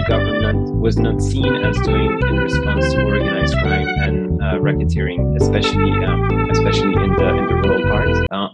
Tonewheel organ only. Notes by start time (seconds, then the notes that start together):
0.11 D5
1.44 B4
1.76 G4
1.87 A4
2.22 B4
2.77 C5
3.20 D5
3.54 E5
3.65 F#5
5.64 A4
6.07 G4
6.30 A4
6.96 G4
7.19 G4
7.64 B4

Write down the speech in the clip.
government was not seen as doing in response to organized crime and uh, racketeering especially um, especially in the in the rural parts uh,